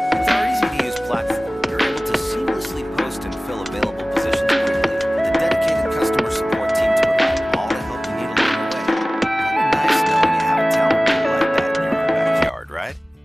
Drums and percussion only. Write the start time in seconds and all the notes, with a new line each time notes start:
0.12 kick, mid tom, high bongo
0.29 snare
0.63 high bongo
0.79 kick
0.96 closed hi-hat
1.30 mid tom, high bongo
1.64 kick, closed hi-hat, mid tom
1.81 snare, high bongo
1.97 closed hi-hat
2.14 kick
2.48 high bongo
2.65 closed hi-hat, mid tom
2.98 closed hi-hat, high bongo
3.32 shaker
3.66 closed hi-hat
3.83 kick
4.00 mid tom
4.16 high bongo
4.33 kick, closed hi-hat, mid tom
4.50 snare
4.67 closed hi-hat
4.84 kick, high bongo
5.01 closed hi-hat
5.34 closed hi-hat, high bongo
5.51 kick, mid tom
5.68 closed hi-hat
6.02 high bongo
6.19 kick
6.36 closed hi-hat
6.52 high bongo
6.69 closed hi-hat, mid tom
6.73 mid tom
6.78 mid tom
6.82 mid tom
7.03 kick, closed hi-hat, mid tom
7.14 mid tom
7.20 snare, high bongo
7.25 mid tom
7.37 closed hi-hat
7.54 kick
7.70 closed hi-hat, high bongo
8.04 closed hi-hat, mid tom
8.38 snare, closed hi-hat, high bongo
8.41 snare
8.43 snare
8.46 snare
8.49 snare
8.52 snare
8.71 closed hi-hat, shaker
8.76 shaker
8.80 shaker
8.84 shaker
8.88 high bongo, shaker
8.93 high bongo, shaker
8.97 high bongo, shaker
9.01 high bongo, shaker
9.05 high bongo
9.09 high bongo
9.14 high bongo
9.18 high bongo
9.22 kick, closed hi-hat
9.39 mid tom
9.73 kick, closed hi-hat, mid tom, high bongo
9.84 high bongo
9.89 snare
9.95 high bongo
10.06 closed hi-hat
10.09 closed hi-hat
10.11 closed hi-hat
10.14 closed hi-hat
10.16 closed hi-hat
10.18 closed hi-hat
10.21 kick, closed hi-hat, high bongo
10.40 closed hi-hat
10.74 closed hi-hat
10.91 kick, mid tom, high bongo
11.07 snare, closed hi-hat
11.41 high bongo
11.58 kick
11.75 closed hi-hat
12.09 mid tom, high bongo
12.42 kick, closed hi-hat, mid tom